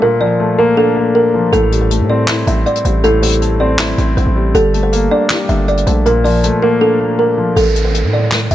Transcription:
0.02 A#2 A#4
0.21 F3 D5
0.40 A3
0.58 A#3 A#4
0.77 D4 A4
0.96 A#3
1.15 A#4
1.34 F3
1.53 A1 A2 A4, closed hi-hat
1.72 G3, closed hi-hat
1.81 C5
1.91 A3, closed hi-hat
2.00 A2
2.10 C4 D5
2.28 E4, snare, clap, closed hi-hat
2.47 A1 C4 E5, closed hi-hat
2.66 D5, closed hi-hat
2.75 closed hi-hat
2.85 A1 G3 C5, closed hi-hat
3.04 A2 A4, closed hi-hat
3.22 G3 C5, closed hi-hat, open hi-hat
3.32 closed hi-hat
3.42 A3, closed hi-hat
3.60 C4 D5
3.79 E4, snare, clap, closed hi-hat
3.98 A1 C4, closed hi-hat
4.17 A1 C5, closed hi-hat
4.26 A1
4.36 G3
4.55 G1 G3 A4, closed hi-hat
4.74 A3, closed hi-hat
4.83 C5
4.93 A#3, closed hi-hat
5.11 D4 D5
5.30 G4, snare, clap, closed hi-hat
5.49 G1 D4 E5, closed hi-hat
5.68 D5, closed hi-hat
5.77 closed hi-hat
5.87 A#1 A3 C5, closed hi-hat
6.06 A#2 A#4, closed hi-hat
6.24 F3 D5, open hi-hat
6.44 A3, closed hi-hat
6.62 A#3 A#4
6.81 D4 A4
7.00 A#3
7.19 A#4
7.38 F3
7.56 A1 A4, closed hi-hat, downlifter
7.76 closed hi-hat
7.85 C5
7.94 closed hi-hat
8.04 A2
8.13 D5
8.31 snare, clap, closed hi-hat
8.51 A1 E5, closed hi-hat

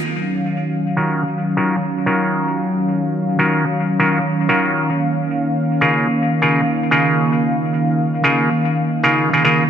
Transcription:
0.05 D#3 F#3 C#4 F5
0.97 D#3 C#4 F4 F#4 A#4
1.57 D#3 C#4 F4 F#4 A#4
2.06 D#3 C#4 F4 F#4 A#4
3.39 D#3 C#4 F4 F#4 A#4
3.99 D#3 C#4 F4 F#4 A#4
4.49 D#3 C#4 F4 F#4 A#4
4.90 A#3
5.81 C#3 D#4 F4 G#4 A#4
6.42 C#3 D#4 F4 G#4 A#4
6.91 C#3 D#4 F4 G#4 A#4
8.24 C#3 D#4 F4 G#4 A#4
9.03 C#3 D#4 F4 G#4 A#4
9.33 C#3 D#4 F4 G#4 A#4
9.45 C#3 D#4 F4 G#4 A#4

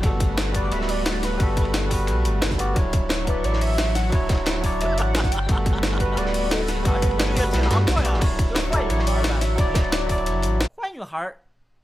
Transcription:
Already playing: A3 F#4 B4
0.01 G1 G3 B3 F#4, kick, closed hi-hat, ride
0.06 A4
0.20 kick, closed hi-hat, ride
0.37 snare, closed hi-hat, ride
0.52 G3 B3 F#4 D5, kick, closed hi-hat, ride
0.57 B4
0.72 D1 E5, closed hi-hat, ride
0.81 snare
0.89 D5, closed hi-hat, open hi-hat
1.05 snare, closed hi-hat, ride
1.15 snare
1.23 B4, snare, closed hi-hat, ride
1.38 G1 G3 B3 F#4, kick, closed hi-hat, ride
1.43 A4
1.57 kick, closed hi-hat, ride
1.65 ride
1.74 snare, closed hi-hat, ride
1.83 ride
1.89 G3 B3 F#4, kick, open hi-hat, ride
1.94 B4
1.99 ride
2.07 B1, closed hi-hat, ride
2.25 G1, closed hi-hat, ride
2.42 G1, snare, closed hi-hat, ride
2.51 kick, snare
2.58 G3 B3 F#4 D5, closed hi-hat, ride
2.74 D1 F#3 D4 E4 C#6, kick, closed hi-hat, ride
2.79 C#5
2.93 kick, closed hi-hat, ride
3.09 snare, closed hi-hat, ride
3.25 F#3 D4 E4 B4, kick, closed hi-hat, ride
3.30 D5
3.44 A1 D5, closed hi-hat, ride
3.53 snare
3.61 E5, closed hi-hat, open hi-hat
3.78 snare, closed hi-hat, ride
3.86 snare
3.95 F#5, snare, closed hi-hat, ride
4.10 D1 F#3 D4 E4, kick, closed hi-hat, ride
4.15 C#5
4.29 kick, snare, closed hi-hat, ride
4.37 ride
4.46 snare, closed hi-hat, ride
4.56 ride
4.61 F#3 D4 E4 C#5, kick, open hi-hat, ride
4.66 D5
4.72 ride
4.81 F#1 E5, closed hi-hat, ride
4.98 A1 F#5, closed hi-hat, ride
5.15 snare, closed hi-hat, ride
5.24 kick, snare
5.32 G1 A3 F#4 B4 G5, closed hi-hat, ride
5.46 G1 G3 B3 F#4, kick, closed hi-hat, ride
5.52 A4
5.66 kick, closed hi-hat, ride
5.83 snare, closed hi-hat, ride
5.98 G3 B3 F#4 B4, kick, closed hi-hat, ride
6.03 B4
6.17 D1 D5, closed hi-hat, ride
6.26 snare
6.34 closed hi-hat, open hi-hat
6.51 A4, snare, closed hi-hat, ride
6.60 snare
6.68 B4, snare, closed hi-hat, ride
6.83 G1 G3 B3 F#4, kick, closed hi-hat, ride
6.88 A4
7.02 kick, closed hi-hat, ride
7.11 ride
7.19 snare, closed hi-hat, ride
7.28 ride
7.34 G3 B3 F#4, kick, open hi-hat, ride
7.39 B4
7.45 ride
7.53 B1, snare, closed hi-hat, ride
7.62 snare, ride
7.70 G2, snare, closed hi-hat, ride
7.87 B1, snare, closed hi-hat, ride
7.96 kick, snare
8.03 G3 B3 F#4 D5, closed hi-hat, ride
8.13 G1, snare
8.19 D1 F#3 D4 E4 C#6, kick, closed hi-hat, ride, crash
8.24 C#5
8.39 kick, closed hi-hat, ride
8.55 snare, closed hi-hat, ride
8.70 F#3 D4 E4 A4, kick, closed hi-hat, ride
8.76 D5
8.90 A1 C#5, closed hi-hat, ride
8.99 snare
9.06 D5, closed hi-hat, open hi-hat
9.24 snare, closed hi-hat, ride
9.33 snare
9.40 E5, snare, closed hi-hat, ride
9.55 D1 F#3 D4 E4 D5, kick, closed hi-hat, ride
9.61 D5
9.74 kick, snare, closed hi-hat, ride
9.84 ride
9.92 snare, closed hi-hat, ride
10.01 ride
10.07 F#3 D4 E4, kick, open hi-hat, ride
10.12 D5
10.18 ride
10.26 F#1, closed hi-hat, ride
10.42 A1, closed hi-hat, ride
10.60 snare, closed hi-hat, ride

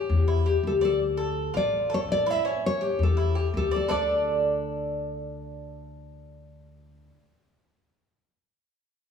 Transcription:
Already playing: G4 C#5
0.10 E2
0.28 E4
0.46 G4
0.63 D2 A4
0.81 A4 D5
1.17 A4
1.54 A1 F4 D5
1.90 A4
1.94 C#5
2.08 A1 D5
2.26 E4
2.31 E5
2.45 C#4
2.66 C#5
2.81 G4
2.99 E2
3.03 A4
3.17 E4
3.35 G4
3.54 D2 A4
3.71 D5
3.76 A4
3.88 D2 D4 A4 D5

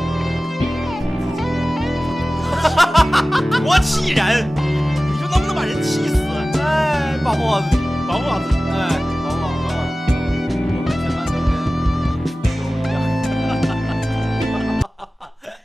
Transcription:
Already playing: E1 E3 B3 D4 G4 D5 E5 B5
0.00 C5
0.21 C5
0.60 E1 E3 B3 D4 G4 A5
1.00 B1
1.39 E1 B4
1.77 E1 B4
2.20 E1
2.97 D2 D3 E3 F#3 A3 D4 F#4 A5, kick, closed hi-hat, maracas
3.37 A2, closed hi-hat
3.77 D2, kick, closed hi-hat
3.97 maracas
4.16 D2, snare, closed hi-hat, maracas
4.36 maracas
4.56 D2 C5, closed hi-hat
4.96 D5, closed hi-hat
5.34 D2 D3 E3 A3 D4 F#4 E5 F#5, kick, closed hi-hat, maracas
5.74 A2, closed hi-hat
6.15 D2 F#5, kick, closed hi-hat
6.26 G5
6.34 maracas
6.53 D2 E5, snare, closed hi-hat, maracas
6.73 maracas
6.93 D#2 F#5, closed hi-hat
7.33 G5, closed hi-hat
7.72 E1 E3 B3 D4 G4 D5 E5 B5, kick, closed hi-hat, maracas
8.12 B1 E5, closed hi-hat
8.51 E1 E5, kick, closed hi-hat
8.70 maracas
8.89 E1 D5, snare, closed hi-hat, maracas
9.10 maracas
9.30 E1, closed hi-hat
9.50 C5
9.69 F#5, closed hi-hat
10.08 E1 E3 B3 D4 G4 F#5, kick, high tom, maracas
10.28 kick
10.48 B1, snare
10.69 mid tom
10.86 E1 E5, snare
11.09 snare
11.26 E1 D5, mid tom, maracas
11.47 kick
11.66 E1, mid tom
11.86 kick
12.05 floor tom
12.25 snare
12.44 A1 A2 E3 A3 C4 E4 C5, kick, crash, maracas
12.64 maracas
12.84 A5, ride, maracas
13.23 A1 G5, ride, maracas
13.62 A1 A5, snare, ride
14.02 A1 G5, ride, maracas
14.22 maracas
14.40 A1 A2 E3 A3 C4 E4 A5, ride, maracas

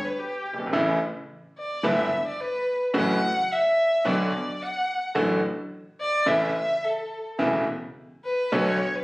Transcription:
0.04 B4
0.19 G4
0.46 G1
0.53 F#1
0.59 G1
0.67 G#1
0.73 A1 A2 C#3 E3 A3 E4
1.58 D5
1.83 G1 G2 D3 G3 B3 E4 E5
2.27 D5
2.41 B4
2.94 A1 A2 C#3 F#3 A3 F#4 F#5
3.52 E5
4.05 B1 B2 D3 F#3 B3 F#4 D5
4.62 F#5
5.15 A1 A2 D3 F#3 A3 F#4
6.01 D5
6.26 A1 A2 C#3 E3 A3 E4 E5
6.55 E5
6.84 A4
7.39 E1 E2 C#3 E3 A3 E4
8.24 B4
8.52 B1 B2 D3 F#3 B3 F#4 C#5
8.95 B4

